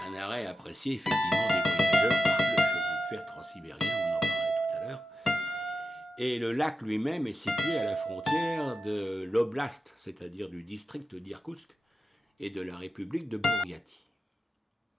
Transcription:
0.00 1.04 B5 medium
1.06 2.23 B5 soft
1.11 2.37 A5 medium
1.32 1.55 E5 soft
1.49 1.71 F5 medium
1.65 1.79 E5 medium
1.79 1.99 E5 medium
1.93 2.16 F5 medium
2.10 2.31 E5 medium
2.25 2.45 F5 medium
2.39 2.63 E5 medium
2.57 3.87 F5 medium
3.81 4.22 E5 medium
4.22 5.32 E5 medium
5.26 7.46 F5 soft
7.47 7.64 F5 soft
7.58 9.07 E5 soft
8.26 10.69 A5 soft
13.44 13.64 F5 medium

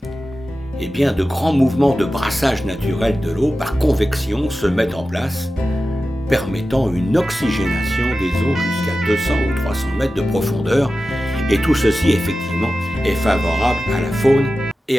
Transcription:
0.02 0.81 C2 medium
0.02 0.49 C3 medium
0.48 0.98 E3 medium
0.73 1.65 C4 soft
0.94 1.14 F2 medium
0.94 1.85 F2 medium
1.17 1.76 F2 medium
1.42 1.85 F3 soft
1.65 1.90 C4 soft
1.87 2.65 C2 medium
1.87 2.34 C3 medium
1.87 2.34 E3 soft
1.87 2.82 A3 medium
1.87 2.58 C4 medium
1.87 2.83 E4 medium
2.34 2.81 E3 medium
2.58 2.83 C4 soft
2.78 2.98 A1 medium
2.78 3.72 A2 medium
2.78 3.26 E3 medium
2.83 5.57 G3 medium
2.83 3.71 G4 medium
2.83 muted nylon-string guitar stroke medium
3.02 3.61 A1 medium
3.27 4.19 E3 medium
3.51 4.42 C4 soft
3.71 4.50 C2 medium
3.71 4.19 C3 medium
4.19 4.67 E3 medium
4.42 5.34 C4 soft
4.64 4.83 F2 medium
4.64 5.54 F2 medium
4.87 5.46 F2 medium
5.34 5.58 C4 soft
5.56 6.34 C2 medium
5.56 6.02 C3 medium
5.56 6.01 E3 medium
5.56 6.47 A3 medium
5.56 6.26 C4 medium
5.56 7.41 E4 medium
6.03 6.46 E3 medium
6.27 6.47 C4 medium
6.47 6.68 A1 medium
6.47 6.93 A2 medium
6.71 7.30 A1 medium
6.95 7.17 A2 medium
7.18 7.40 B2 medium
7.18 7.40 E4 medium
7.40 8.18 C2 medium
7.40 7.86 C3 medium
7.40 7.64 A3 medium
7.40 8.09 C4 medium
7.40 7.86 E4 medium
7.40 7.63 G4 medium
7.65 8.33 A3 medium
7.65 7.86 A4 medium
7.86 8.13 A4 medium
7.86 muted nylon-string guitar stroke medium
8.10 8.34 C4 medium
8.10 8.54 C5 loud
8.32 8.52 F2 medium
8.32 9.22 F2 medium
8.32 8.56 A3 medium
8.32 9.02 C4 medium
8.32 8.78 E4 medium
8.55 9.14 F2 medium
8.55 9.25 A3 medium
8.55 9.04 B4 loud
8.78 9.22 F3 medium
8.78 9.26 E4 medium
9.02 9.26 C4 medium
9.02 9.48 A4 loud
9.25 10.03 C2 medium
9.25 9.71 C3 medium
9.25 9.48 A3 medium
9.25 10.18 C4 medium
9.25 9.71 E4 medium
9.48 10.17 A3 medium
9.48 9.70 F4 medium
9.71 10.63 E3 medium
9.71 10.19 E4 medium
9.71 10.14 G4 medium
10.16 10.36 A1 medium
10.16 11.09 A2 medium
10.16 10.40 G3 medium
10.16 11.10 C4 medium
10.16 10.64 G4 medium
10.39 10.98 A1 medium
10.39 11.10 G3 medium
10.64 11.55 E3 medium
10.64 11.08 G4 medium
10.88 11.35 E4 medium
11.09 11.87 C2 medium
11.09 11.56 C3 medium
11.09 11.79 C4 medium
11.09 muted nylon-string guitar stroke medium
11.33 12.02 A3 medium
11.33 11.58 G4 medium
11.56 12.06 E3 medium
11.56 12.04 E4 medium
11.56 11.79 A4 loud
11.79 12.04 C4 medium
11.79 12.29 A4 medium
12.01 12.21 F2 medium
12.01 12.92 F2 medium
12.01 12.26 A3 medium
12.01 12.72 C4 medium
12.01 12.49 E4 medium
12.24 12.83 F2 medium
12.24 12.95 A3 medium
12.24 12.48 C5 loud
12.49 12.96 E4 medium
12.49 12.91 C5 medium
12.49 muted nylon-string guitar stroke medium
12.72 12.95 C4 medium
12.93 13.72 C2 medium
12.93 13.40 C3 medium
12.93 13.17 A3 medium
12.93 13.85 C4 medium
12.93 14.06 C5 loud
12.93 muted nylon-string guitar stroke medium
13.19 13.85 A3 medium
13.41 13.63 C3 medium
13.64 13.85 B2 medium
13.85 14.05 A1 medium
13.85 14.71 A2 medium
13.85 14.08 G3 medium
13.85 14.55 C4 medium
13.85 14.31 G4 medium
14.09 14.68 A1 medium
14.09 14.71 G3 medium
14.09 14.53 E4 medium
14.32 14.71 E3 medium
14.32 14.71 G4 medium
14.56 14.71 C4 medium
14.56 14.71 E4 loud

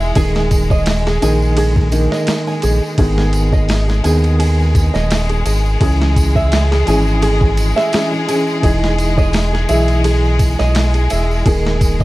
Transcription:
0.00 0.13 E1 medium
0.00 0.12 E3 medium
0.00 2.97 G#3 medium
0.00 0.14 G#4 loud
0.00 0.15 E5 medium
0.00 tambourine soft
0.15 1.19 D#1 loud
0.15 1.18 D#3 medium
0.15 1.19 A#3 medium
0.15 0.69 G#4 loud
0.15 1.20 G#4 medium
0.15 kick loud
0.15 ride medium
0.15 tambourine medium
0.35 snare medium
0.35 tambourine soft
0.51 kick loud
0.51 ride medium
0.51 tambourine loud
0.70 1.04 D#5 loud
0.70 kick medium
0.70 tambourine soft
0.86 snare loud
0.86 ride medium
0.86 tambourine medium
1.06 1.21 G#4 medium
1.06 snare medium
1.06 tambourine soft
1.22 2.09 A#1 medium
1.22 1.89 D#3 medium
1.22 1.90 A#3 medium
1.22 1.90 G#4 loud
1.22 1.56 G#5 medium
1.22 ride medium
1.22 tambourine medium
1.42 tambourine soft
1.57 1.75 G#4 loud
1.57 ride medium
1.57 tambourine medium
1.76 kick medium
1.76 tambourine soft
1.92 2.94 D#3 medium
1.92 2.95 A#3 medium
1.92 ride medium
1.92 tambourine medium
2.12 2.27 D#5 loud
2.12 snare soft
2.12 tambourine soft
2.27 snare loud
2.27 ride medium
2.27 tambourine medium
2.47 2.62 G#5 medium
2.47 tambourine soft
2.62 2.81 A#1 medium
2.62 2.82 G#4 medium
2.62 ride medium
2.62 tambourine medium
2.83 tambourine soft
2.98 4.01 G#1 loud
2.98 4.01 D#3 medium
2.98 12.04 G#3 medium
2.98 4.01 B3 medium
2.98 12.04 G#4 medium
2.98 3.51 G#4 loud
2.98 4.02 G#4 loud
2.98 kick loud
2.98 ride medium
2.98 tambourine medium
3.18 snare medium
3.18 tambourine soft
3.33 ride medium
3.33 tambourine medium
3.52 3.87 D#5 loud
3.52 kick medium
3.52 tambourine soft
3.69 snare loud
3.69 open hi-hat medium
3.69 tambourine soft
3.88 4.03 G#4 medium
3.88 snare soft
3.88 tambourine soft
4.03 4.91 D#2 medium
4.03 5.77 D#3 medium
4.03 5.77 B3 medium
4.03 5.78 G#4 medium
4.03 4.38 G#5 medium
4.03 ride medium
4.03 tambourine medium
4.24 ride soft
4.24 tambourine soft
4.39 4.92 G#4 loud
4.39 ride medium
4.39 tambourine soft
4.59 tambourine soft
4.75 kick loud
4.75 ride medium
4.75 tambourine medium
4.94 5.43 D#1 medium
4.94 5.28 D#5 medium
4.94 snare soft
4.94 tambourine soft
5.11 snare loud
5.11 ride medium
5.11 tambourine medium
5.29 5.44 G#4 medium
5.29 ride soft
5.29 tambourine soft
5.46 5.77 G#1 medium
5.46 5.80 G#5 medium
5.46 ride medium
5.46 tambourine loud
5.66 tambourine soft
5.80 6.84 C#2 loud
5.80 6.83 E3 medium
5.80 6.83 C#4 medium
5.80 6.34 G#4 loud
5.80 6.84 G#4 medium
5.80 kick loud
5.80 ride medium
5.80 tambourine soft
6.01 snare medium
6.01 tambourine soft
6.16 kick medium
6.16 ride medium
6.16 tambourine loud
6.35 6.69 E5 loud
6.35 kick medium
6.35 tambourine soft
6.52 snare loud
6.52 ride medium
6.52 tambourine medium
6.71 6.86 G#4 medium
6.71 snare medium
6.71 tambourine soft
6.85 7.73 G#1 medium
6.85 7.89 E3 medium
6.85 7.90 C#4 medium
6.85 7.91 G#4 loud
6.85 7.21 G#5 medium
6.85 ride medium
6.85 tambourine medium
7.07 tambourine soft
7.22 7.75 G#4 loud
7.22 ride medium
7.22 tambourine medium
7.41 kick loud
7.41 tambourine soft
7.57 ride medium
7.57 tambourine medium
7.76 8.10 E5 loud
7.76 snare medium
7.76 tambourine soft
7.92 8.24 E3 medium
7.92 8.24 C#4 medium
7.92 8.25 G#4 medium
7.92 snare loud
7.92 ride medium
7.92 tambourine medium
8.12 8.26 G#4 medium
8.12 tambourine soft
8.28 8.59 E3 medium
8.28 8.60 C#4 medium
8.28 8.60 G#4 medium
8.28 8.62 G#5 medium
8.28 ride medium
8.28 tambourine medium
8.47 tambourine soft
8.62 9.66 E1 loud
8.62 9.65 E3 medium
8.62 9.65 D#4 medium
8.62 9.16 G#4 loud
8.62 9.66 G#4 medium
8.62 kick loud
8.62 ride medium
8.62 tambourine soft
8.83 snare medium
8.83 tambourine soft
8.98 ride medium
8.98 tambourine medium
9.18 9.51 D#5 loud
9.18 kick medium
9.18 tambourine soft
9.33 snare loud
9.33 open hi-hat medium
9.33 tambourine soft
9.53 9.68 G#4 medium
9.53 snare soft
9.53 tambourine soft
9.68 10.56 B1 medium
9.68 11.41 E3 medium
9.68 11.43 G#4 loud
9.68 10.03 E5 medium
9.68 ride medium
9.68 tambourine medium
9.88 ride soft
9.88 tambourine soft
10.04 10.57 G#4 loud
10.04 ride medium
10.04 tambourine medium
10.24 tambourine soft
10.39 kick medium
10.39 ride medium
10.39 tambourine medium
10.59 11.08 B1 medium
10.59 10.93 D#5 loud
10.59 snare soft
10.59 tambourine soft
10.75 snare loud
10.75 ride medium
10.75 tambourine soft
10.94 11.09 G#4 medium
10.94 ride soft
10.94 tambourine soft
11.10 11.43 E1 medium
11.10 11.44 E5 medium
11.10 ride medium
11.10 tambourine loud
11.31 tambourine soft
11.46 12.04 D#1 loud
11.46 12.04 D#3 medium
11.46 12.04 A#3 medium
11.46 11.99 G#4 loud
11.46 12.04 G#4 medium
11.46 kick loud
11.46 ride medium
11.46 tambourine medium
11.65 snare medium
11.65 tambourine soft
11.81 kick loud
11.81 ride medium
11.81 tambourine medium
12.00 12.04 D#5 loud
12.00 kick medium
12.00 tambourine soft

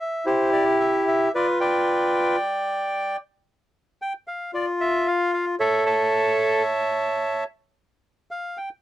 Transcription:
0.00 0.26 E5 medium
0.25 1.29 E4 medium
0.25 1.29 G4 medium
0.25 0.50 C5 medium
0.53 0.65 D5 loud
0.80 1.04 E5 medium
1.08 1.32 E5 medium
1.35 2.37 F4 medium
1.35 1.59 B4 medium
1.35 1.47 D5 loud
1.60 2.36 B4 medium
1.60 3.17 D5 medium
1.60 3.17 G5 medium
4.02 4.13 G5 medium
4.28 4.51 F5 medium
4.53 5.55 F4 medium
4.53 4.66 D5 medium
4.81 5.07 E5 loud
5.08 5.31 F5 loud
5.34 5.46 F5 medium
5.60 6.63 A4 medium
5.60 5.85 C#5 medium
5.60 5.84 E5 loud
5.86 7.44 C#5 medium
5.86 7.44 E5 medium
5.86 7.44 A5 medium
8.31 8.58 F5 medium
8.57 8.69 G5 medium

